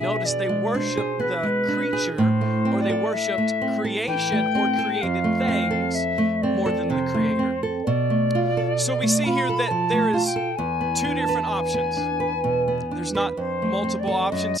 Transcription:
Already playing: nylon-string guitar B2 D4, flute E5
0.00 nylon-string guitar G#4
0.25 flute D5
0.49 nylon-string guitar G#3
0.73 nylon-string guitar D4, flute C5
0.97 nylon-string guitar G#4
1.20 nylon-string guitar B3, flute B4
1.43 nylon-string guitar G#3
1.68 nylon-string guitar D4
1.93 nylon-string guitar G#4
2.16 nylon-string guitar A2, flute C5
2.41 nylon-string guitar A3
2.65 nylon-string guitar C4
2.80 flute D5
2.90 nylon-string guitar A4
3.13 flute E5
3.38 nylon-string guitar A3
3.62 nylon-string guitar C4
3.85 nylon-string guitar A4
4.07 nylon-string guitar E3, flute G5
4.32 nylon-string guitar A3
4.55 nylon-string guitar C4
4.79 nylon-string guitar A4
5.01 nylon-string guitar F2, flute F5
5.24 nylon-string guitar A3
5.48 nylon-string guitar C4
5.71 nylon-string guitar A4
5.94 flute E5
6.18 nylon-string guitar A3
6.41 nylon-string guitar C4, flute D5
6.66 nylon-string guitar A4
6.89 nylon-string guitar C3, flute C5
7.14 nylon-string guitar A3
7.39 nylon-string guitar C4
7.63 nylon-string guitar A4
7.84 nylon-string guitar B2, flute D5
8.10 nylon-string guitar A3
8.35 nylon-string guitar F4
8.57 nylon-string guitar A4
9.03 nylon-string guitar A3
9.23 nylon-string guitar F4, flute B5
9.49 nylon-string guitar A4
9.67 nylon-string guitar F3, flute A5
9.93 nylon-string guitar A3
10.13 nylon-string guitar F4
10.25 flute G5
10.36 nylon-string guitar A4
10.55 nylon-string guitar E2, flute G#5
10.81 nylon-string guitar B3
11.05 nylon-string guitar D4
11.19 flute A5
11.29 nylon-string guitar B4
11.48 flute G#5
11.74 nylon-string guitar B3
11.97 nylon-string guitar D4
12.20 nylon-string guitar B4
12.44 nylon-string guitar B2
12.68 nylon-string guitar B3
12.91 nylon-string guitar D4
13.15 nylon-string guitar B4
13.37 nylon-string guitar F2, flute C5
13.62 nylon-string guitar A3
13.84 nylon-string guitar C4
13.99 flute D5
14.07 nylon-string guitar A4
14.31 nylon-string guitar F#2, flute D#5

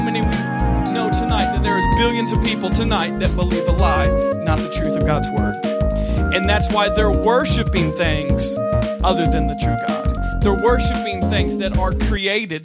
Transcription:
Already playing: analog synth pad C3 F#3 A#3 D#4, fm electric piano F#3 C4 D#4 A#4, soft synth lead G#5
0.06 closed hi-hat, tambourine
0.23 analog synth bass A#1, kick, closed hi-hat
0.32 snare, clap, closed hi-hat, tambourine
0.59 analog synth bass A#1, open hi-hat
0.76 closed hi-hat
0.86 soft synth lead F#5, closed hi-hat, tambourine
1.12 kick, closed hi-hat, tambourine
1.29 kick, closed hi-hat
1.39 analog synth bass C2, soft synth lead F#5, snare, clap, closed hi-hat, tambourine
1.56 analog synth bass C2
1.65 fm electric piano F#3 C4 D#4 A#4, soft synth lead A#5, open hi-hat, tambourine
1.82 analog synth bass F1, closed hi-hat
1.92 analog synth bass A#1, analog synth pad C#3 G#3 F4, fm electric piano G#3 C#4 F4 A#4, kick, closed hi-hat, tambourine
2.19 closed hi-hat, tambourine
2.35 analog synth bass G#1, kick, closed hi-hat
2.45 snare, clap, closed hi-hat, tambourine
2.72 analog synth bass A#1, kick, open hi-hat
2.88 closed hi-hat
2.98 closed hi-hat, tambourine
3.16 analog synth bass G#1
3.25 analog synth bass G#1, kick, snare, clap, closed hi-hat, tambourine
3.41 kick, closed hi-hat
3.51 fm electric piano F4 A#4, soft synth lead C5, snare, clap, closed hi-hat, tambourine
3.68 analog synth bass A#1, kick
3.78 analog synth bass C#2, fm electric piano G#4 C#5, soft synth lead C#5, kick, open hi-hat, tambourine
3.95 analog synth bass D#2, fm electric piano F4 A#4, closed hi-hat
4.04 analog synth bass G#1, fm electric piano G#3 C4 F#4 A#4, kick, closed hi-hat
4.11 fm electric piano C#4
4.22 closed hi-hat
4.31 analog synth bass G#2, soft synth lead D#5, closed hi-hat
4.48 analog synth bass G#2, kick, closed hi-hat
4.58 soft synth lead D#5, snare, clap, closed hi-hat
4.75 analog synth bass G#1, closed hi-hat
4.84 fm electric piano G#3 C#4 F#4 A#4, open hi-hat
5.00 analog synth bass G#1, fm electric piano G#3 C#4 F#4 A#4, kick, closed hi-hat
5.11 analog synth bass G#1, soft synth lead F#5, closed hi-hat
5.27 closed hi-hat
5.37 analog synth bass G#2, kick, closed hi-hat
5.54 closed hi-hat
5.64 soft synth lead D#5, snare, clap, closed hi-hat
5.80 analog synth bass G#1, kick, closed hi-hat
5.90 analog synth bass G#1, closed hi-hat
6.07 analog synth bass A#1, closed hi-hat
6.16 analog synth bass D#2, fm electric piano F#3 C#4 D#4 A#4, soft synth lead F5, kick, closed hi-hat
6.34 closed hi-hat
6.44 analog synth bass D#2, closed hi-hat
6.60 kick, closed hi-hat
6.70 soft synth lead D#5, snare, clap, closed hi-hat
6.87 analog synth bass A#1, closed hi-hat
6.96 analog synth bass A#1, fm electric piano F#3 C#4 D#4 A#4, open hi-hat
7.13 fm electric piano F#3 C#4 D#4 A#4, kick, closed hi-hat
7.23 closed hi-hat
7.40 analog synth bass C#2, closed hi-hat
7.50 analog synth bass C#2, kick, closed hi-hat
7.66 kick, closed hi-hat
7.76 analog synth bass D#2, soft synth lead C5, snare, clap, closed hi-hat
7.93 closed hi-hat
8.03 analog synth bass F1, soft synth lead C#5, closed hi-hat
8.20 closed hi-hat
8.29 analog synth bass A#1, fm electric piano G#3 C4 C#4 A#4, kick, closed hi-hat
8.46 closed hi-hat
8.56 analog synth bass A#2, soft synth lead D#5, closed hi-hat
8.72 analog synth bass A#2, kick, closed hi-hat
8.82 soft synth lead D#5, snare, clap, closed hi-hat
8.99 analog synth bass A#1, closed hi-hat
9.06 fm electric piano G#3 C4 C#4, soft synth lead E5, open hi-hat
9.10 fm electric piano A#4, soft synth lead F5
9.26 analog synth bass A#1, fm electric piano G#3 C4 C#4 A#4, kick, closed hi-hat
9.35 analog synth bass A#1, closed hi-hat
9.52 closed hi-hat
9.62 analog synth bass A#2, soft synth lead F5, kick, closed hi-hat
9.79 closed hi-hat
9.88 soft synth lead D#5, snare, clap, closed hi-hat
10.05 analog synth bass A#1, kick, closed hi-hat
10.15 analog synth bass F#1, soft synth lead F5, closed hi-hat
10.32 analog synth bass F1, closed hi-hat
10.42 analog synth bass A#1, fm electric piano G#3 C4 C#4 A#4, soft synth lead F5, kick, closed hi-hat
10.58 closed hi-hat
10.68 analog synth bass A#1, closed hi-hat
10.85 kick, closed hi-hat
10.94 snare, clap, closed hi-hat
11.12 analog synth bass F2, closed hi-hat
11.21 analog synth bass F2, fm electric piano G#3 C4 C#4 C5, open hi-hat
11.38 fm electric piano G#3 C4 C#4 G#4, kick, closed hi-hat
11.48 closed hi-hat
11.65 analog synth bass G#1, closed hi-hat
11.74 analog synth bass G#1, kick, snare, clap, closed hi-hat
11.91 kick, closed hi-hat
12.01 analog synth bass A#1, snare, clap, closed hi-hat

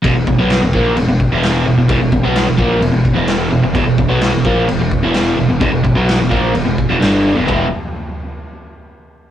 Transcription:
0.02 fingered electric bass E1, overdriven electric guitar E2 B2, kick, crash
0.15 fingered electric bass E1, overdriven electric guitar E2 B2
0.27 fingered electric bass E1, overdriven electric guitar E2 B2, kick
0.39 fingered electric bass B1, overdriven electric guitar B2 F#3 B3
0.50 snare, crash
0.62 fingered electric bass E1, overdriven electric guitar E2 B2
0.73 fingered electric bass A#1, overdriven electric guitar A#2 F3 A#3, kick
0.96 fingered electric bass E1, overdriven electric guitar E2 B2, crash
1.08 fingered electric bass E1, overdriven electric guitar E2 B2
1.20 kick
1.32 fingered electric bass E1, overdriven electric guitar E2 B2 E3
1.43 snare, crash
1.66 fingered electric bass E1, overdriven electric guitar E2 B2
1.77 fingered electric bass E1, overdriven electric guitar E2 B2
1.89 fingered electric bass E1, overdriven electric guitar E2 B2, kick, crash
2.00 fingered electric bass E1, overdriven electric guitar E2 B2
2.12 fingered electric bass E1, overdriven electric guitar E2 B2, kick
2.23 fingered electric bass B1, overdriven electric guitar B2 F#3 B3
2.35 snare, crash
2.46 fingered electric bass E1, overdriven electric guitar E2 B2
2.57 fingered electric bass A#1, overdriven electric guitar A#2 F3 A#3, kick
2.81 fingered electric bass E1, overdriven electric guitar E2 B2, crash
2.92 fingered electric bass E1, overdriven electric guitar E2 B2
3.05 kick
3.13 fingered electric bass E1, overdriven electric guitar E2 B2 E3
3.27 snare, crash
3.51 fingered electric bass E1, overdriven electric guitar E2 B2
3.63 fingered electric bass E1, overdriven electric guitar E2 B2
3.74 fingered electric bass E1, overdriven electric guitar E2 B2, kick, crash
3.87 fingered electric bass E1, overdriven electric guitar E2 B2
3.98 fingered electric bass E1, overdriven electric guitar E2 B2, kick
4.09 fingered electric bass B1, overdriven electric guitar B2 F#3 B3
4.21 snare, crash
4.33 fingered electric bass E1, overdriven electric guitar E2 B2
4.45 fingered electric bass A#1, overdriven electric guitar A#2 F3 A#3, kick
4.68 fingered electric bass E1, overdriven electric guitar E2 B2, crash
4.79 fingered electric bass E1, overdriven electric guitar E2 B2
4.91 kick
5.03 fingered electric bass E1, overdriven electric guitar E2 B2 E3
5.14 snare, crash
5.37 fingered electric bass E1, overdriven electric guitar E2 B2
5.49 fingered electric bass E1, overdriven electric guitar E2 B2
5.61 fingered electric bass E1, overdriven electric guitar E2 B2, kick, crash
5.71 fingered electric bass E1, overdriven electric guitar E2 B2
5.84 fingered electric bass E1, overdriven electric guitar E2 B2, kick
5.96 fingered electric bass B1, overdriven electric guitar B2 F#3 B3
6.09 snare, crash
6.19 fingered electric bass E1, overdriven electric guitar E2 B2
6.29 fingered electric bass A#1, overdriven electric guitar A#2 F3 A#3, kick
6.54 fingered electric bass E1, overdriven electric guitar E2 B2, crash
6.65 fingered electric bass E1, overdriven electric guitar E2 B2
6.78 kick
6.89 fingered electric bass E1, overdriven electric guitar E2 B2
7.00 fingered electric bass G1, overdriven electric guitar G2 D3 G3, snare, crash
7.35 fingered electric bass E1, overdriven electric guitar E2 B2
7.46 fingered electric bass E1, overdriven electric guitar E3 G#3 B3 E4, kick, floor tom

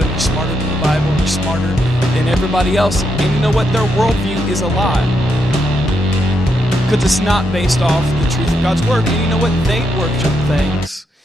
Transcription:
0.01 fingered electric bass B0, distorted electric guitar B1, kick, ride
0.25 fingered electric bass B0, distorted electric guitar B1, kick, ride
0.60 ride
0.84 fingered electric bass D1, distorted electric guitar D2, snare, ride
1.19 fingered electric bass F#1, distorted electric guitar F#2, kick, ride
1.43 ride
1.77 fingered electric bass B0, distorted electric guitar B1, kick, ride
2.01 snare, ride
2.35 fingered electric bass F#1, distorted electric guitar F#2, kick, ride
2.60 kick, ride
2.94 fingered electric bass B0, distorted electric guitar B1, kick, ride
3.18 fingered electric bass D1, distorted electric guitar D2, snare, ride
3.52 fingered electric bass B0, distorted electric guitar B1, kick, ride
3.77 ride
4.11 fingered electric bass G1, distorted electric guitar G2, kick, ride
4.36 snare
4.70 fingered electric bass B0, distorted electric guitar B1, mid tom
4.82 floor tom
4.94 fingered electric bass B0, distorted electric guitar B1, kick, ride
5.30 ride
5.53 fingered electric bass D1, distorted electric guitar D2, snare, ride
5.87 fingered electric bass F#1, distorted electric guitar F#2, kick, ride
6.12 ride
6.46 fingered electric bass B0, distorted electric guitar B1, kick, ride
6.71 snare, ride
7.06 fingered electric bass F#1, distorted electric guitar F#2, kick, ride
7.30 kick, ride
7.64 fingered electric bass B0, distorted electric guitar B1, kick, ride
7.88 fingered electric bass D1, distorted electric guitar D2, snare, ride
8.23 fingered electric bass B0, distorted electric guitar B1, kick, ride
8.47 fingered electric bass E1, distorted electric guitar E2, kick, ride
8.81 fingered electric bass A1, distorted electric guitar A2, ride
9.06 fingered electric bass E1, distorted electric guitar E2, snare, ride
9.41 ride
9.64 fingered electric bass B0, distorted electric guitar B1, kick, ride
10.00 ride
10.24 fingered electric bass D1, distorted electric guitar D2, snare, ride
10.58 fingered electric bass F#1, distorted electric guitar F#2, kick, ride
10.82 ride

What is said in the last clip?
and they're smarter than the Bible and they're smarter than everybody else. And you know what? Their worldview is a lie because it's not based off the truth of God's word. And you know what? They worship things,